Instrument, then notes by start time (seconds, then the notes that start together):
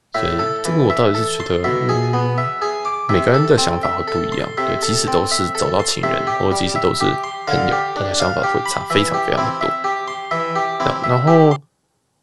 harpsichord
0.14 A2 E5
0.39 A4
0.65 E3
0.90 E5
1.15 A4
1.40 C6
1.64 B2 E5
1.89 G#4
2.13 B3
2.38 E5
2.62 G#4
2.85 D6
3.09 C3 E5
3.34 A4
3.58 C4
3.83 E5
4.08 A4
4.32 C6
4.58 C3 E5
4.83 A4
5.07 C4
5.31 E5
5.55 A4
5.80 C6
6.03 C3 E5
6.27 G4
6.51 G3
6.76 E5
7.00 G4
7.24 C6
7.47 D3 F5
7.72 G4
7.97 D4
8.20 F5
8.43 G4
8.66 B5
8.90 E3 E5
9.14 G4
9.37 C4 E4
9.61 E5
9.84 G4
10.08 C6
10.31 E3 E5
10.55 G4
10.80 C4 E4
11.04 E5
11.27 G4
11.51 C6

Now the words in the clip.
所以这个我倒是觉得，嗯，每个人的想法会不一样，对，即使都是走到情人，或即使都是。朋友，大家想法会差非常非常的多，这样，然后，